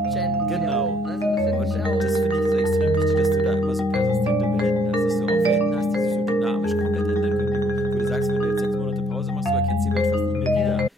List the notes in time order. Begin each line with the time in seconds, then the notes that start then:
Already playing: G#3
0.05 C3 F5
0.13 F5
0.20 G#3 F5
0.27 F5
0.34 F5
0.40 D#4 F5
0.50 F5
0.56 G#3 F5
0.65 F5
0.72 G#4 F5
0.88 G#3
1.05 D#4
1.20 G#3 D#5
1.37 F2 C#5
1.53 G3
1.71 D#4
1.85 G3 A#4
1.93 A#4
2.00 G4 A#4
2.08 A#4
2.15 G3 A#4
2.23 A#4
2.31 D#4 A#4
2.38 A#4
2.45 G3 A#4
2.52 A#4
2.59 A#4
2.64 F2 A#4
2.73 A#4
2.81 D#3 A#4
2.88 A#4
2.95 D#4 A#4
3.02 A#4
3.10 A#4
3.14 G3 A#4
3.25 A#4
3.32 G4 A#4
3.40 A#4
3.46 G3 A#4
3.54 A#4
3.63 D#4
3.79 G3
3.94 A#2 C5
4.10 G#3
4.26 D4 D5
4.43 G#3
4.59 G#4 C5
4.76 G#3
4.93 D4 A#4
5.11 G#3
5.28 F3 A#4
5.45 G#3 D5
5.61 D4
5.78 G#3
5.94 G#4 C5
6.11 G#3
6.28 D4 A#4
6.47 G#3
6.64 F2 G#4
6.72 G#4
6.79 G3 G#4
6.86 G#4
6.94 G#4
6.98 D#4 G#4
7.09 G#4
7.16 G3 G#4
7.24 G#4
7.32 C3 G#4
7.40 G#4
7.48 G#4
7.52 G3 G#4
7.62 G#4
7.70 C3 G#4
7.78 G#4
7.85 G3 G#4
7.93 G#4
8.00 G#4
8.05 C3 G#4
8.15 G#4
8.22 G3 G#4
8.30 G#4
8.36 D#4 G#4
8.43 G#4
8.50 G#4
8.58 G3 G#4
8.65 G#4
8.74 C3
8.93 G3
9.12 C3
9.29 G3
9.46 F2 F5
9.69 G#3
9.91 G#4
9.97 C5
10.14 D#4
10.35 C3
10.46 D#5
10.57 G#3
10.79 C3 C5